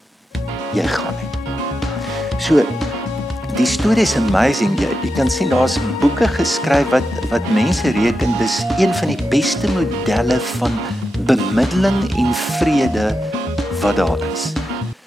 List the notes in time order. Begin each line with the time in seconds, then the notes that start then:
0.35 A#1 C#4 C#5, muted clean electric guitar stroke, kick, closed hi-hat, low conga
0.48 G#3 C#4 F4 A#4
0.58 G#3 C#4 F4 A#4, open hi-hat, muted conga
0.73 A#2, muted clean electric guitar stroke
0.84 muted clean electric guitar stroke, kick, snare, clap, closed hi-hat, muted conga
0.97 G#3 C#4 F4 A#4, high conga
1.09 A#1, muted clean electric guitar stroke, open hi-hat, muted conga, low conga
1.22 muted clean electric guitar stroke, low conga
1.33 muted clean electric guitar stroke, kick, closed hi-hat
1.46 C2 G#3 C#4 F4 A#4
1.58 G#3 C#4 F4 C5, open hi-hat, muted conga, high conga
1.71 C#2, muted clean electric guitar stroke
1.82 A#1, muted clean electric guitar stroke, kick, snare, clap, closed hi-hat
1.96 muted clean electric guitar stroke, high conga
2.07 G#1 G#3 C#4 F4 A#4, open hi-hat
2.21 muted clean electric guitar stroke
2.31 A#1, muted clean electric guitar stroke, kick, closed hi-hat, muted conga, low conga
2.44 G#3 C#4 F4 A#4
2.55 G#3 C#4 F4 A#4, open hi-hat
2.69 A#2, muted clean electric guitar stroke
2.81 muted clean electric guitar stroke, kick, snare, clap, closed hi-hat, muted conga
2.92 G#3 C#4 F4 A#4, high conga
3.05 A#1, muted clean electric guitar stroke, open hi-hat, low conga
3.18 muted clean electric guitar stroke, low conga
3.30 kick, closed hi-hat, muted conga
3.43 C2, muted clean electric guitar stroke
3.54 G#3 C#4 F4 C5, open hi-hat, muted conga, high conga
3.68 C#2, muted clean electric guitar stroke
3.79 A#1, muted clean electric guitar stroke, kick, snare, clap, closed hi-hat, muted conga
3.93 muted clean electric guitar stroke, high conga
4.04 C#2 G#3 C#4 F4 A#4, open hi-hat, muted conga
4.17 G#3 C#4 F4 A#4
4.28 D#2 A#4 A#5, muted clean electric guitar stroke, kick, closed hi-hat, low conga
4.41 G#3 C#4 F4 A#4
4.52 G#3 C#4 F4 A#4, open hi-hat, muted conga
4.65 D#3, muted clean electric guitar stroke
4.77 muted clean electric guitar stroke, kick, snare, clap, closed hi-hat
4.90 G#3 C#4 F4 A#4, high conga
5.02 D#2, muted clean electric guitar stroke, open hi-hat, low conga
5.15 muted clean electric guitar stroke, low conga
5.27 kick, closed hi-hat, muted conga
5.40 muted clean electric guitar stroke
5.51 F2 G#3 C#4 F4 C5, open hi-hat, muted conga, high conga
5.65 muted clean electric guitar stroke
5.76 G#2, muted clean electric guitar stroke, kick, snare, clap, closed hi-hat, muted conga
5.90 muted clean electric guitar stroke, high conga
6.00 C#2 G#3 C#4 F4 A#4, open hi-hat, muted conga
6.14 muted clean electric guitar stroke
6.25 D#2, muted clean electric guitar stroke, kick, closed hi-hat, muted conga, low conga
6.38 G#3 C#4 F4 A#4
6.48 G#3 C#4 F4 A#4, open hi-hat, muted conga
6.63 D#3, muted clean electric guitar stroke
6.73 muted clean electric guitar stroke, kick, snare, clap, closed hi-hat
6.86 G#3 C#4 F4 A#4, high conga
6.97 D#2, muted clean electric guitar stroke, open hi-hat, muted conga, low conga
7.10 muted clean electric guitar stroke, low conga
7.22 muted clean electric guitar stroke, kick, closed hi-hat
7.35 F2, muted clean electric guitar stroke
7.45 G#3 C#4 F4 G#4 C5 G#5, open hi-hat, muted conga, high conga
7.59 G#2 G#3 C#4 F4 A#4
7.70 D#2, muted clean electric guitar stroke, kick, snare
7.84 muted clean electric guitar stroke, high tom, high conga
7.96 G#1 G#3 C#4 F4 A#4, mid tom, muted conga
8.08 muted clean electric guitar stroke, floor tom
8.20 A#1 G#5, muted clean electric guitar stroke, kick, crash, muted conga
8.33 G#3 C#4 F4 A#4
8.44 G#3 C#4 F4 A#4, open hi-hat, muted conga
8.58 A#2 F5, muted clean electric guitar stroke
8.69 muted clean electric guitar stroke, kick, snare, clap, closed hi-hat, muted conga
8.83 G#3 C#4 F4 A#4, high conga
8.94 G#2 D#5, muted clean electric guitar stroke, open hi-hat, muted conga, low conga
9.07 muted clean electric guitar stroke, low conga
9.19 A#2 C#5, kick, closed hi-hat, muted conga
9.32 muted clean electric guitar stroke
9.43 G#3 C#4 F4 C5, open hi-hat, muted conga, high conga
9.56 A#1, muted clean electric guitar stroke
9.67 A#4, muted clean electric guitar stroke, kick, snare, clap, closed hi-hat, muted conga
9.80 C2, muted clean electric guitar stroke, high conga
9.91 G1 G#3 C#4 F4 A#4, open hi-hat, muted conga
10.04 G#1, muted clean electric guitar stroke
10.16 A#1, muted clean electric guitar stroke, kick, closed hi-hat, muted conga
10.28 G#3 C#4 F4 A#4
10.40 G#3 C#4 F4 A#4, open hi-hat, muted conga
10.53 A#2, muted clean electric guitar stroke
10.64 muted clean electric guitar stroke, kick, snare, clap, closed hi-hat
10.77 G#3 C#4 F4 A#4, high conga
10.89 G#2, muted clean electric guitar stroke, open hi-hat, muted conga, low conga
11.02 muted clean electric guitar stroke, low conga
11.14 A#2, kick, closed hi-hat, muted conga
11.26 muted clean electric guitar stroke
11.38 G#3 C#4 F4 C5, open hi-hat, muted conga, high conga
11.50 A#1, muted clean electric guitar stroke
11.62 muted clean electric guitar stroke, kick, snare, clap, closed hi-hat
11.74 C2, muted clean electric guitar stroke, high conga
11.86 C2 G#3 C#4 F4 A#4, open hi-hat, muted conga
11.99 C#2, muted clean electric guitar stroke
12.11 D#2 G#5, muted clean electric guitar stroke, kick, closed hi-hat
12.24 G#3 C#4 F4 A#4
12.35 G#3 C#4 F4 A#4, open hi-hat, muted conga
12.48 D#3 F5, muted clean electric guitar stroke
12.59 muted clean electric guitar stroke, kick, snare, clap, closed hi-hat, muted conga
12.73 G#3 C#4 F4 A#4, high conga
12.85 D#2 D#5, muted clean electric guitar stroke, open hi-hat, low conga
12.97 muted clean electric guitar stroke, low conga
13.10 D#3 C#5, kick, closed hi-hat
13.22 muted clean electric guitar stroke
13.33 G#3 C#4 F4 C5, open hi-hat, muted conga, high conga
13.47 D#2, muted clean electric guitar stroke
13.58 A#4, muted clean electric guitar stroke, kick, snare, clap, closed hi-hat, muted conga
13.70 F2, muted clean electric guitar stroke, high conga
13.82 C2 G#3 C#4 F4 A#4, open hi-hat
13.96 C#2, muted clean electric guitar stroke
14.07 D#2, muted clean electric guitar stroke, kick, closed hi-hat
14.21 G#3 C#4 F4 A#4
14.30 G#3 C#4 F4, open hi-hat, muted conga
14.35 A#4
14.45 D#3, muted clean electric guitar stroke
14.55 muted clean electric guitar stroke, kick, snare, clap, closed hi-hat, high conga
14.69 G#3 C#4 F4 A#4, high conga
14.81 A#2, muted clean electric guitar stroke, open hi-hat, muted conga, low conga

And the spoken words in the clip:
jy gaan nie. So die storie is amazing. Jy, jy kan sien daar's boeke geskryf wat wat mense reken dis een van die beste modelle van bemiddeling en vrede wat daar is.